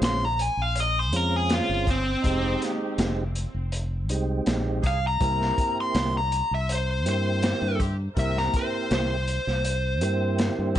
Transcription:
0.00 0.48 A#1 loud
0.00 0.27 G#3 medium
0.00 0.27 C4 medium
0.00 0.27 C#4 medium
0.00 0.27 F4 medium
0.00 snare loud
0.00 closed hi-hat medium
0.04 0.25 C6 loud
0.25 0.41 A#5 medium
0.39 0.62 G#5 medium
0.39 closed hi-hat medium
0.57 1.13 A#1 medium
0.62 0.80 F5 medium
0.76 closed hi-hat medium
0.80 0.99 D#5 medium
0.99 1.16 C5 medium
1.13 1.59 F2 medium
1.13 1.87 G#3 medium
1.13 1.87 C4 medium
1.13 1.87 C#4 medium
1.13 1.87 F4 medium
1.13 1.36 A#4 medium
1.13 closed hi-hat medium
1.36 1.52 G#4 medium
1.49 snare loud
1.49 closed hi-hat medium
1.54 1.88 F4 medium
1.69 2.14 G1 medium
1.87 2.61 C4 loud
1.87 2.03 C#4 medium
1.87 2.03 G#4 medium
1.87 2.04 C5 medium
1.87 kick medium
1.87 closed hi-hat medium
2.22 2.55 F1 loud
2.22 3.24 G#3 medium
2.22 3.24 C4 medium
2.22 2.97 D#4 medium
2.22 3.24 D#4 medium
2.22 2.98 G4 medium
2.22 3.24 G4 medium
2.22 kick medium
2.22 closed hi-hat medium
2.62 snare soft
2.62 closed hi-hat medium
2.98 3.45 F1 loud
2.98 snare loud
2.98 closed hi-hat medium
3.35 closed hi-hat medium
3.54 4.09 F1 medium
3.72 closed hi-hat medium
4.09 4.40 C2 medium
4.09 4.84 G#3 medium
4.09 4.84 C4 medium
4.09 4.84 D#4 medium
4.09 4.84 G4 medium
4.09 closed hi-hat medium
4.46 4.80 A#1 medium
4.46 snare loud
4.46 closed hi-hat medium
4.82 5.17 C2 medium
4.82 4.98 D#4 medium
4.82 4.99 G4 medium
4.82 4.99 G#4 medium
4.82 kick medium
4.82 closed hi-hat medium
4.87 5.04 F5 medium
5.07 5.77 A#5 medium
5.20 5.51 C2 loud
5.20 6.20 A#3 medium
5.20 5.94 C4 medium
5.20 6.20 C4 medium
5.20 5.94 E4 medium
5.20 6.21 E4 medium
5.20 6.21 G4 medium
5.20 5.95 A#4 medium
5.20 kick loud
5.20 closed hi-hat medium
5.42 snare soft
5.58 kick medium
5.58 closed hi-hat medium
5.81 6.15 C6 medium
5.95 6.41 C2 medium
5.95 snare loud
5.95 closed hi-hat medium
6.17 6.52 A#5 medium
6.32 closed hi-hat medium
6.51 7.06 C2 medium
6.51 6.70 E5 medium
6.69 7.07 C5 medium
6.69 closed hi-hat medium
7.06 7.52 G2 medium
7.06 7.80 A#3 medium
7.06 7.80 C4 medium
7.06 7.80 E4 medium
7.06 7.80 G4 medium
7.06 7.79 C5 medium
7.06 closed hi-hat medium
7.43 snare loud
7.43 closed hi-hat medium
7.62 8.07 G2 medium
7.79 7.95 C4 medium
7.79 7.96 E4 medium
7.79 7.96 G4 medium
7.79 kick medium
7.79 closed hi-hat medium
8.15 8.47 C2 loud
8.15 9.17 A#3 medium
8.15 8.91 C4 medium
8.15 9.17 C4 medium
8.15 8.91 E4 medium
8.15 9.17 E4 medium
8.15 9.17 G4 medium
8.15 8.91 A#4 medium
8.15 8.37 E5 medium
8.15 kick medium
8.15 closed hi-hat medium
8.37 8.55 A#5 medium
8.37 snare soft
8.54 8.92 C5 medium
8.54 kick medium
8.54 closed hi-hat medium
8.91 9.37 C2 medium
8.91 10.78 C5 loud
8.91 snare loud
8.91 closed hi-hat medium
9.28 closed hi-hat medium
9.47 10.02 C2 medium
9.47 snare soft
9.65 closed hi-hat medium
10.01 10.49 G2 medium
10.01 10.77 A#3 medium
10.01 10.76 C4 medium
10.01 10.76 E4 medium
10.01 10.76 G4 medium
10.01 10.75 C5 medium
10.01 closed hi-hat medium
10.38 snare loud
10.38 closed hi-hat medium
10.59 10.78 G2 medium
10.75 10.78 C4 medium
10.75 10.78 E4 medium

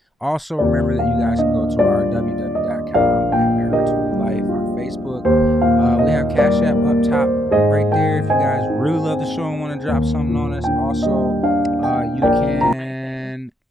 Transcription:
0.59 2.90 D#2 soft
0.59 1.74 F4 soft
0.59 1.74 G4 soft
0.59 1.00 D5 medium
0.99 2.51 A#2 soft
0.99 1.36 F5 medium
1.39 2.90 D3 soft
1.39 1.79 D#5 medium
1.78 3.29 G3 soft
1.78 2.15 F4 soft
1.78 2.91 G4 soft
1.78 2.58 D5 medium
2.16 3.67 F4 soft
2.55 2.95 D#5 medium
2.94 5.19 A#1 soft
2.94 3.71 A#4 medium
2.94 4.06 D5 medium
2.94 3.34 F5 medium
3.32 4.81 A#2 soft
3.32 3.72 G5 medium
3.71 5.19 D3 soft
3.71 4.82 G4 soft
3.71 4.82 A#4 soft
3.71 4.82 D#5 medium
4.11 5.21 G3 soft
4.49 5.21 F4 soft
5.25 7.48 D#2 medium
5.25 6.34 G4 soft
5.25 5.63 C5 medium
5.61 7.09 A#2 medium
5.61 5.97 F5 medium
5.99 7.48 D#3 soft
5.99 6.38 D#5 medium
6.38 7.49 G3 medium
6.38 7.48 G4 medium
6.38 7.48 A#4 soft
6.38 7.16 D5 medium
6.75 7.49 A#3 medium
7.13 7.49 C5 medium
7.51 9.84 G#2 medium
7.51 8.65 G#4 medium
7.51 8.29 C5 medium
7.51 7.92 D#5 medium
7.91 9.44 D#3 soft
7.91 8.32 G5 medium
8.30 9.07 C4 soft
8.30 9.44 C5 medium
8.30 9.44 D#5 medium
8.30 9.44 G#5 medium
8.70 9.84 D#4 soft
9.08 9.85 C4 soft
9.88 12.19 D#2 medium
10.29 11.81 A#2 soft
10.64 12.19 D3 soft
10.64 11.06 G5 medium
11.02 12.58 G3 soft
11.02 11.44 D#5 medium
11.43 12.73 D4 soft
11.43 11.85 F5 medium
11.83 12.21 G5 medium
12.22 12.73 A#1 medium
12.22 12.73 A#4 medium
12.22 12.73 D5 medium
12.22 12.59 G5 medium
12.61 12.73 A#2 soft
12.61 12.73 A#5 medium

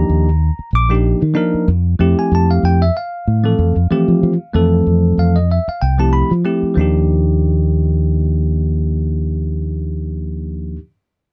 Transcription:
0.00 0.28 F3 medium
0.00 0.28 A#3 medium
0.00 0.28 D4 medium
0.00 0.28 D#4 medium
0.00 0.29 G4 medium
0.00 0.70 A#5 medium
0.09 0.49 D#2 medium
0.59 muted fingered electric bass stroke soft
0.73 1.13 A#1 medium
0.73 0.93 D6 medium
0.90 1.20 F3 medium
0.90 1.20 A#3 medium
0.90 1.20 D4 medium
0.90 1.21 D#4 medium
0.90 1.21 G4 medium
1.22 1.34 D#3 medium
1.34 1.67 F3 medium
1.34 1.67 A#3 medium
1.34 1.67 D4 medium
1.34 1.67 D#4 medium
1.34 1.68 A#4 medium
1.54 muted fingered electric bass stroke soft
1.68 1.94 F2 medium
1.99 2.14 F2 medium
1.99 2.82 F3 medium
1.99 2.82 A3 medium
1.99 2.82 C4 medium
1.99 2.83 E4 medium
1.99 2.83 G4 medium
2.19 2.32 G#5 medium
2.32 2.58 F2 medium
2.32 2.50 A5 medium
2.51 2.64 F5 medium
2.63 2.89 F2 medium
2.63 2.81 G5 medium
2.82 2.95 E5 medium
2.97 4.83 F5 medium
3.27 3.53 A2 medium
3.43 3.75 E3 soft
3.43 3.74 F3 medium
3.43 3.75 A3 medium
3.43 3.74 C4 medium
3.43 3.75 A4 medium
3.59 3.73 F2 medium
3.76 3.88 F2 medium
3.90 4.32 E3 medium
3.90 4.32 F3 medium
3.90 4.32 A3 medium
3.90 4.32 C4 medium
3.90 4.33 G4 medium
3.90 muted fingered electric bass stroke soft
4.08 4.20 F3 medium
4.23 4.37 F3 medium
4.54 4.80 F2 medium
4.54 5.37 E3 medium
4.54 5.37 F3 medium
4.54 5.36 A3 medium
4.54 5.37 C4 medium
4.54 5.37 A4 medium
4.87 5.12 F2 medium
5.18 5.58 F2 medium
5.18 5.35 F5 medium
5.36 5.49 D#5 medium
5.51 5.67 E5 medium
5.68 5.82 F5 medium
5.68 muted fingered electric bass stroke soft
5.82 6.22 C2 medium
5.82 5.98 G5 medium
5.98 6.29 F3 medium
5.98 6.29 A3 soft
5.98 6.29 C4 soft
5.98 6.29 E4 soft
5.98 6.30 G4 medium
5.98 6.13 A5 medium
6.13 6.32 B5 medium
6.31 6.43 F3 medium
6.44 6.73 F3 medium
6.44 6.77 A3 medium
6.44 6.76 C4 medium
6.44 6.77 E4 medium
6.44 6.77 G4 medium
6.63 muted fingered electric bass stroke soft
6.74 10.77 D#2 medium
6.74 10.75 F3 medium
6.74 10.76 A#3 medium
6.74 10.77 D4 medium
6.80 10.78 D#4 medium
6.80 10.79 G4 medium

